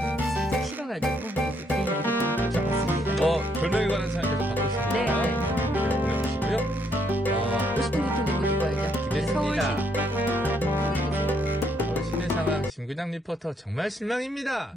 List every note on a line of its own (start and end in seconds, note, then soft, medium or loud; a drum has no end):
0.00 0.15 D2 medium
0.00 0.29 A#3 medium
0.00 0.30 A#4 medium
0.00 0.30 D5 medium
0.00 0.17 G5 loud
0.00 high conga soft
0.18 0.50 D2 medium
0.18 0.50 A5 loud
0.18 cowbell medium
0.18 high conga medium
0.18 short guiro medium
0.18 claves medium
0.35 0.49 G3 loud
0.35 0.49 G4 medium
0.35 0.50 G5 loud
0.35 high conga soft
0.35 short guiro medium
0.52 0.64 D2 loud
0.52 0.63 A4 medium
0.52 0.63 C5 medium
0.52 0.63 D5 loud
0.52 0.63 G5 loud
0.52 cowbell loud
0.52 high conga loud
0.52 long guiro loud
0.52 claves loud
1.02 1.15 D2 loud
1.02 1.14 A4 loud
1.02 1.14 C5 loud
1.02 1.14 D5 loud
1.02 1.14 G5 loud
1.02 cowbell loud
1.02 high conga loud
1.02 long guiro loud
1.02 claves medium
1.36 1.49 D2 loud
1.36 1.47 A4 loud
1.36 1.47 C5 medium
1.36 1.47 D5 loud
1.36 1.48 G5 medium
1.36 cowbell medium
1.36 high conga medium
1.36 long guiro loud
1.36 claves medium
1.69 1.82 D2 medium
1.69 1.81 A4 loud
1.69 1.81 C5 loud
1.69 1.81 D5 loud
1.69 1.81 G5 medium
1.69 cowbell loud
1.69 high conga loud
1.69 long guiro loud
1.69 claves loud
1.86 2.04 D3 medium
1.86 2.04 G3 loud
1.86 2.03 G3 loud
1.86 cowbell loud
1.86 high conga soft
1.86 long guiro medium
1.86 claves medium
2.03 2.36 G3 loud
2.03 2.35 A#3 loud
2.03 2.31 A#3 medium
2.03 2.32 A#4 medium
2.03 2.32 A#5 medium
2.03 high conga soft
2.20 2.47 F3 medium
2.20 cowbell medium
2.20 high conga loud
2.20 short guiro medium
2.37 2.84 A#1 loud
2.37 2.47 G3 medium
2.37 2.45 A#3 loud
2.37 2.65 G4 medium
2.37 2.65 G5 medium
2.37 2.65 G6 medium
2.37 cowbell medium
2.37 high conga soft
2.37 short guiro medium
2.54 2.87 D3 medium
2.54 2.86 G3 loud
2.54 cowbell loud
2.54 high conga soft
2.54 low conga loud
2.54 long guiro medium
2.54 claves medium
2.71 2.80 G3 medium
2.71 2.99 A#3 medium
2.71 2.99 A#4 medium
2.71 2.99 A#5 medium
2.71 high conga soft
2.87 3.67 D2 loud
2.87 2.97 D3 medium
2.87 2.95 F3 medium
2.87 2.96 F3 medium
2.87 cowbell medium
2.87 high conga medium
2.87 short guiro medium
2.87 claves medium
3.04 3.53 D3 medium
3.04 3.22 G3 medium
3.04 3.52 G3 medium
3.04 3.19 G3 loud
3.04 3.19 G4 loud
3.04 3.20 G5 medium
3.04 high conga soft
3.04 short guiro medium
3.21 3.49 G3 medium
3.21 3.50 G4 medium
3.21 3.50 G5 medium
3.21 cowbell loud
3.21 high conga soft
3.21 long guiro medium
3.38 3.89 G3 medium
3.38 high conga soft
3.38 claves medium
3.55 3.69 C4 medium
3.55 3.69 C5 medium
3.55 3.69 C6 medium
3.55 cowbell medium
3.55 high conga loud
3.55 short guiro medium
3.71 4.19 A1 loud
3.71 3.86 G3 loud
3.71 3.86 G4 loud
3.71 3.86 G5 loud
3.71 cowbell medium
3.71 high conga soft
3.71 short guiro medium
3.88 4.16 C4 medium
3.88 4.16 C5 medium
3.88 4.17 C6 medium
3.88 cowbell loud
3.88 high conga soft
3.88 long guiro medium
3.88 claves medium
4.06 high conga soft
4.22 5.01 G1 loud
4.22 4.40 A3 medium
4.22 4.36 D4 medium
4.22 4.37 D5 medium
4.22 4.37 D6 medium
4.22 cowbell medium
4.22 high conga loud
4.22 short guiro medium
4.39 4.67 G3 loud
4.39 4.67 G4 loud
4.39 4.67 G5 loud
4.39 high conga loud
4.39 short guiro medium
4.56 4.65 D3 medium
4.56 4.74 G3 loud
4.56 4.64 G3 medium
4.56 cowbell loud
4.56 high conga soft
4.56 long guiro medium
4.56 claves medium
4.73 5.05 G3 medium
4.73 5.01 A#3 medium
4.73 5.05 A#3 loud
4.73 5.01 A#4 medium
4.73 5.01 A#5 medium
4.73 high conga soft
4.90 5.17 F3 medium
4.90 cowbell medium
4.90 high conga loud
4.90 short guiro medium
5.06 5.54 D2 loud
5.06 5.44 G3 medium
5.06 5.44 A#3 loud
5.06 5.35 G4 medium
5.06 5.35 G5 medium
5.06 5.35 G6 medium
5.06 cowbell medium
5.06 short guiro medium
5.24 cowbell loud
5.24 high conga soft
5.24 low conga loud
5.24 long guiro medium
5.24 claves medium
5.40 5.50 G3 medium
5.40 5.68 A#3 medium
5.40 5.68 A#4 medium
5.40 5.68 A#5 medium
5.40 high conga soft
5.40 low conga medium
5.48 5.67 A3 medium
5.48 5.67 C4 loud
5.57 6.36 D2 loud
5.57 5.66 F3 medium
5.57 cowbell medium
5.57 high conga medium
5.57 short guiro medium
5.57 claves medium
5.68 5.75 D4 medium
5.74 5.88 G3 loud
5.74 5.92 G3 medium
5.74 6.42 A3 medium
5.74 6.42 C4 loud
5.74 5.88 G4 loud
5.74 5.88 G5 loud
5.74 high conga soft
5.74 short guiro medium
5.90 6.18 G3 medium
5.90 6.18 G4 medium
5.90 6.19 G5 medium
5.90 cowbell loud
5.90 high conga soft
5.90 long guiro medium
6.07 6.59 G3 medium
6.07 high conga soft
6.07 claves medium
6.24 6.39 C4 medium
6.24 6.39 C5 medium
6.24 6.39 C6 medium
6.24 cowbell medium
6.24 high conga loud
6.24 short guiro medium
6.41 6.88 A1 loud
6.41 6.55 G3 loud
6.41 6.56 G4 loud
6.41 6.56 G5 loud
6.41 cowbell medium
6.41 high conga soft
6.41 short guiro medium
6.58 6.86 C4 medium
6.58 6.86 C5 medium
6.58 6.86 C6 medium
6.58 cowbell loud
6.58 high conga soft
6.58 long guiro medium
6.58 claves medium
6.76 high conga soft
6.91 7.70 G1 medium
6.91 7.09 A3 medium
6.91 7.06 D4 medium
6.91 7.06 D5 medium
6.91 7.06 D6 medium
6.91 cowbell medium
6.91 high conga loud
6.91 short guiro medium
7.09 7.36 G3 loud
7.09 7.36 G4 loud
7.09 7.37 G5 loud
7.09 high conga medium
7.09 short guiro medium
7.25 7.42 D3 medium
7.25 7.43 G3 loud
7.25 cowbell loud
7.25 long guiro medium
7.25 claves medium
7.42 7.77 G3 loud
7.42 7.70 A#3 medium
7.42 7.77 A#3 loud
7.42 7.70 A#4 medium
7.42 7.70 A#5 medium
7.42 high conga soft
7.59 7.87 F3 medium
7.59 cowbell medium
7.59 high conga loud
7.59 short guiro medium
7.76 8.23 D2 medium
7.76 7.85 G3 medium
7.76 7.85 A#3 loud
7.76 8.03 G4 medium
7.76 8.04 G5 medium
7.76 8.04 G6 medium
7.76 cowbell medium
7.76 high conga soft
7.76 short guiro medium
7.93 8.25 D3 medium
7.93 8.25 G3 loud
7.93 cowbell loud
7.93 high conga soft
7.93 low conga medium
7.93 long guiro medium
7.93 claves medium
8.09 8.19 G3 medium
8.09 8.37 A#3 medium
8.09 8.37 A#4 medium
8.09 8.37 A#5 medium
8.09 high conga soft
8.26 9.05 D2 loud
8.26 8.44 D3 medium
8.26 8.35 F3 medium
8.26 8.44 F3 medium
8.26 cowbell medium
8.26 high conga medium
8.26 short guiro medium
8.26 claves medium
8.43 8.95 D3 medium
8.43 8.57 G3 loud
8.43 8.61 G3 medium
8.43 8.94 G3 medium
8.43 8.57 G4 loud
8.43 8.57 G5 loud
8.43 high conga soft
8.43 short guiro medium
8.60 8.88 G3 medium
8.60 8.88 G4 medium
8.60 8.88 G5 medium
8.60 cowbell loud
8.60 high conga soft
8.60 long guiro medium
8.76 9.27 G3 medium
8.76 high conga soft
8.76 claves medium
8.93 9.07 C4 medium
8.93 9.07 C5 medium
8.93 9.08 C6 medium
8.93 cowbell medium
8.93 high conga loud
8.93 short guiro medium
9.10 9.57 A1 medium
9.10 9.24 G3 loud
9.10 9.24 G4 loud
9.10 9.25 G5 loud
9.10 cowbell medium
9.10 high conga soft
9.10 short guiro medium
9.27 9.55 C4 medium
9.27 9.55 C5 medium
9.27 9.55 C6 medium
9.27 cowbell loud
9.27 high conga soft
9.27 long guiro medium
9.27 claves medium
9.44 high conga soft
9.60 10.39 G1 medium
9.60 9.78 A3 medium
9.60 9.74 D4 medium
9.60 9.74 D5 medium
9.60 9.74 D6 medium
9.60 cowbell medium
9.60 high conga medium
9.60 short guiro medium
9.77 10.05 G3 loud
9.77 10.05 G4 loud
9.77 10.05 G5 loud
9.77 high conga loud
9.77 short guiro medium
9.94 10.04 D3 medium
9.94 10.13 G3 loud
9.94 10.04 G3 loud
9.94 cowbell loud
9.94 high conga soft
9.94 long guiro medium
9.94 claves medium
10.10 10.44 G3 medium
10.10 10.38 A#3 medium
10.10 10.44 A#3 loud
10.10 10.39 A#4 medium
10.10 10.39 A#5 medium
10.10 high conga soft
10.27 10.55 F3 medium
10.27 cowbell medium
10.27 high conga loud
10.27 short guiro medium
10.44 10.92 D2 loud
10.44 10.54 G3 medium
10.44 10.54 A#3 loud
10.44 10.72 G4 medium
10.44 10.72 G5 medium
10.44 10.72 G6 medium
10.44 cowbell medium
10.44 high conga soft
10.44 short guiro medium
10.61 10.94 D3 medium
10.61 10.94 G3 loud
10.61 cowbell loud
10.61 high conga soft
10.61 low conga loud
10.61 long guiro medium
10.61 claves medium
10.77 10.87 G3 medium
10.77 11.06 A#3 medium
10.77 11.06 A#4 medium
10.77 11.06 A#5 medium
10.77 high conga soft
10.95 11.74 D2 medium
10.95 11.11 D3 medium
10.95 11.04 F3 medium
10.95 11.12 F3 medium
10.95 cowbell medium
10.95 high conga medium
10.95 short guiro medium
10.95 claves medium
11.11 11.63 D3 medium
11.11 11.25 G3 loud
11.11 11.30 G3 medium
11.11 11.64 G3 medium
11.11 11.25 G4 loud
11.11 11.26 G5 loud
11.11 high conga soft
11.11 short guiro medium
11.28 11.56 G3 medium
11.28 11.56 G4 medium
11.28 11.56 G5 medium
11.28 cowbell loud
11.28 high conga soft
11.28 long guiro medium
11.44 11.96 G3 medium
11.44 high conga soft
11.44 claves medium
11.62 11.76 C4 medium
11.62 11.76 C5 medium
11.62 11.77 C6 medium
11.62 cowbell medium
11.62 high bongo medium
11.62 high conga loud
11.62 short guiro medium
11.79 12.27 A1 loud
11.79 11.93 G3 medium
11.79 11.93 G4 medium
11.79 11.93 G5 loud
11.79 cowbell medium
11.79 high bongo loud
11.79 short guiro medium
11.95 12.24 C4 medium
11.95 12.24 C5 medium
11.95 12.24 C6 medium
11.95 cowbell loud
11.95 high bongo loud
11.95 high conga soft
11.95 long guiro medium
11.95 claves medium
12.13 low bongo loud
12.13 high conga soft
12.29 12.70 G1 loud
12.29 12.47 A3 medium
12.29 12.44 D4 medium
12.29 12.44 D5 medium
12.29 12.44 D6 medium
12.29 cowbell medium
12.29 low bongo loud
12.29 high conga medium
12.29 short guiro medium
12.46 12.60 G3 loud
12.46 12.61 G4 medium
12.46 12.61 G5 medium
12.46 low bongo loud
12.46 high conga medium
12.46 short guiro medium
12.63 12.70 F3 medium
12.63 12.70 A3 soft
12.63 12.70 A#3 medium
12.63 cowbell loud
12.63 high conga soft
12.63 long guiro medium
12.63 claves medium